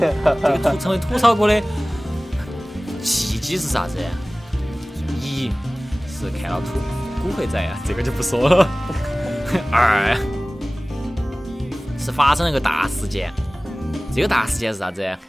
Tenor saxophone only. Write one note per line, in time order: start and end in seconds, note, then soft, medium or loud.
0.00 0.40 G4 medium
0.41 0.66 G4 medium
0.68 1.19 D#4 medium
1.22 2.01 A#4 medium
6.46 7.33 D#4 medium
7.32 7.86 C4 medium
7.87 8.44 A#3 medium
8.42 9.00 C4 medium
8.98 9.54 D4 medium
9.52 9.80 D#4 medium
9.81 10.59 G4 loud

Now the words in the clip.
这个吐成为吐槽哥的契机是啥子？一是看了《土古惑仔》，这个就不说了。二是发生了一个大事件，这个大事件是啥子？